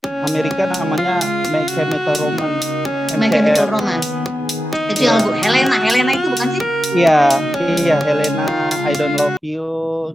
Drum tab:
HH |-o-o-ooo|-o-o-o-o|-o-o-ooo|-o-o-o-o|
BD |o-o-o-o-|o-o-o-o-|o-o-o-o-|o-o-o-o-|

HH |-o-o-ooo|
BD |o-o-o-o-|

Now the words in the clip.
Amerika namanya My Chemical Romance. MCR. My Chemical Romance. Itu yeah. yang lagu Helena. Helena itu bukan sih? Iya, iya Helena, I Don't Love You.